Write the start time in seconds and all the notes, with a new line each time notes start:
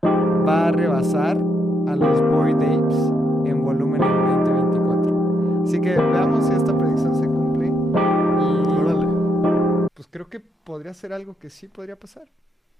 0.03 F3 G#3 D#4 G4
2.01 D#3 A#3 C4 G4
3.99 F3 G#3 D#4 G4
5.96 D#3 A#3 C4 G4
7.94 F3 G#3 D#4 G4
9.43 F3 G#3 D#4 G4